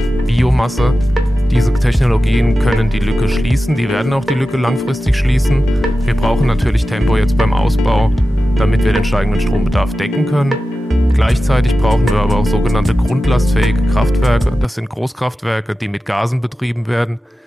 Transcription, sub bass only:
0, 0, Header, 1, 2, 480
1, 0, Start_track
1, 0, Key_signature, -2, "minor"
1, 0, Tempo, 779221
1, 1198, Time_signature, 4, 2, 24, 8
1, 9023, End_track
2, 0, Start_track
2, 0, Title_t, "Sub bass"
2, 0, Program_c, 0, 38
2, 0, Note_on_c, 0, 26, 101
2, 217, Note_off_c, 0, 26, 0
2, 236, Note_on_c, 0, 34, 74
2, 359, Note_off_c, 0, 34, 0
2, 477, Note_on_c, 0, 31, 95
2, 1178, Note_off_c, 0, 31, 0
2, 1198, Note_on_c, 0, 31, 92
2, 1658, Note_off_c, 0, 31, 0
2, 1678, Note_on_c, 0, 26, 100
2, 2138, Note_off_c, 0, 26, 0
2, 3118, Note_on_c, 0, 31, 92
2, 3578, Note_off_c, 0, 31, 0
2, 3598, Note_on_c, 0, 26, 101
2, 4058, Note_off_c, 0, 26, 0
2, 4078, Note_on_c, 0, 34, 75
2, 4200, Note_off_c, 0, 34, 0
2, 4317, Note_on_c, 0, 31, 96
2, 5018, Note_off_c, 0, 31, 0
2, 5038, Note_on_c, 0, 31, 92
2, 5498, Note_off_c, 0, 31, 0
2, 5517, Note_on_c, 0, 26, 102
2, 5978, Note_off_c, 0, 26, 0
2, 6717, Note_on_c, 0, 36, 87
2, 6933, Note_off_c, 0, 36, 0
2, 6957, Note_on_c, 0, 31, 96
2, 7418, Note_off_c, 0, 31, 0
2, 7437, Note_on_c, 0, 26, 101
2, 7898, Note_off_c, 0, 26, 0
2, 7917, Note_on_c, 0, 34, 78
2, 8039, Note_off_c, 0, 34, 0
2, 8157, Note_on_c, 0, 31, 96
2, 8858, Note_off_c, 0, 31, 0
2, 8878, Note_on_c, 0, 31, 94
2, 9023, Note_off_c, 0, 31, 0
2, 9023, End_track
0, 0, End_of_file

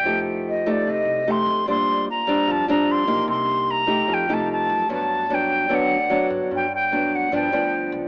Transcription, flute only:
0, 0, Header, 1, 2, 480
1, 0, Start_track
1, 0, Tempo, 404585
1, 52, Time_signature, 4, 2, 24, 8
1, 9578, End_track
2, 0, Start_track
2, 0, Title_t, "Flute"
2, 0, Program_c, 0, 73
2, 0, Note_on_c, 0, 79, 94
2, 227, Note_off_c, 0, 79, 0
2, 580, Note_on_c, 0, 75, 78
2, 833, Note_on_c, 0, 74, 80
2, 851, Note_off_c, 0, 75, 0
2, 1065, Note_on_c, 0, 75, 90
2, 1083, Note_off_c, 0, 74, 0
2, 1549, Note_on_c, 0, 84, 100
2, 1567, Note_off_c, 0, 75, 0
2, 1998, Note_off_c, 0, 84, 0
2, 2008, Note_on_c, 0, 84, 94
2, 2435, Note_off_c, 0, 84, 0
2, 2492, Note_on_c, 0, 82, 80
2, 2974, Note_on_c, 0, 81, 92
2, 2992, Note_off_c, 0, 82, 0
2, 3191, Note_off_c, 0, 81, 0
2, 3197, Note_on_c, 0, 82, 82
2, 3453, Note_on_c, 0, 84, 92
2, 3471, Note_off_c, 0, 82, 0
2, 3897, Note_off_c, 0, 84, 0
2, 3904, Note_on_c, 0, 84, 92
2, 4393, Note_on_c, 0, 82, 90
2, 4410, Note_off_c, 0, 84, 0
2, 4903, Note_on_c, 0, 79, 91
2, 4920, Note_off_c, 0, 82, 0
2, 5139, Note_on_c, 0, 81, 82
2, 5157, Note_off_c, 0, 79, 0
2, 5353, Note_off_c, 0, 81, 0
2, 5359, Note_on_c, 0, 81, 93
2, 5791, Note_off_c, 0, 81, 0
2, 5846, Note_on_c, 0, 81, 86
2, 6334, Note_on_c, 0, 79, 85
2, 6351, Note_off_c, 0, 81, 0
2, 6816, Note_on_c, 0, 78, 88
2, 6834, Note_off_c, 0, 79, 0
2, 7434, Note_off_c, 0, 78, 0
2, 7776, Note_on_c, 0, 79, 83
2, 7978, Note_off_c, 0, 79, 0
2, 8005, Note_on_c, 0, 79, 88
2, 8483, Note_on_c, 0, 78, 75
2, 8501, Note_off_c, 0, 79, 0
2, 8708, Note_off_c, 0, 78, 0
2, 8720, Note_on_c, 0, 79, 74
2, 9379, Note_off_c, 0, 79, 0
2, 9578, End_track
0, 0, End_of_file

